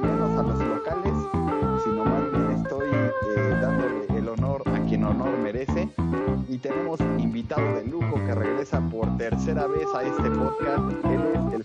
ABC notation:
X:1
M:4/4
L:1/16
Q:1/4=104
K:Am
V:1 name="Tonewheel organ"
A3 A3 G4 A6 | A2 c c8 z4 z | z16 | z16 |
z2 G4 A4 G2 E2 E G |]
V:2 name="Clean electric guitar"
[DGc] z3 [DGc] z4 z [DGc] z3 [DGc] z | [DGc] z3 [DGd] z4 z [DGc] z4 z | [DGc] z3 [DGc] z4 z [DGc] z3 [DGc] z | [DGc] z3 [DGd] z4 z [DGc] z4 z |
z4 z [DEB] z [DEB] z [DEB] z [DEB] [DEc] [DEB] z2 |]
V:3 name="Slap bass" clef=bass
A,,,3 C,, z3 D,, z E,, z C,, z2 A,,, z | A,,,2 z2 A,, z2 A,, A,,,2 z2 C,, z ^G,,, z | A,,,3 C,, z3 D,, z E,, z C,, z4 | A,,,2 z2 A,, z2 A,, G,,2 z2 E,, z B,,, z |
C,,2 z4 D,,2 z2 C,, z B,,, z B,,, z |]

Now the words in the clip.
menos a los locales sino más bien estoy eh, dándole el honor a quien honor merece. Y tenemos invitado de lujo que regresa por tercera vez a este podcast. Él es el